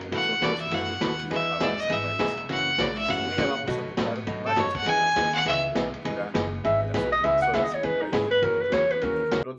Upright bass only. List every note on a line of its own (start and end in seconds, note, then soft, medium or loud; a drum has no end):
0.00 0.11 F#2 medium
0.12 0.40 B2 medium
0.41 0.70 E2 medium
0.70 1.00 F#2 medium
1.01 1.30 D#2 medium
1.30 1.59 E2 medium
1.60 1.89 E1 medium
1.90 2.19 G#1 medium
2.20 2.48 E1 medium
2.49 2.78 F#1 medium
2.78 3.07 A#1 medium
3.08 3.37 F#2 medium
3.37 3.66 A#2 medium
3.67 3.84 B2 medium
3.86 muted upright bass stroke soft
3.97 4.26 A2 medium
4.27 4.56 G#2 medium
4.57 4.85 F#2 medium
4.86 5.15 E2 medium
5.16 5.45 D#2 medium
5.45 5.74 C#2 medium
5.75 5.92 B1 loud
5.94 muted upright bass stroke soft
6.05 6.34 E1 medium
6.35 6.64 F#1 loud
6.64 6.93 G#1 medium
6.94 7.23 B1 medium
7.24 7.52 C#2 medium
7.54 7.82 D#2 medium
7.83 8.00 E2 medium
8.01 muted upright bass stroke soft
8.12 8.41 G#2 medium
8.42 8.71 F#2 medium
8.72 9.01 E2 medium
9.02 9.31 D#2 medium
9.32 9.43 C#2 medium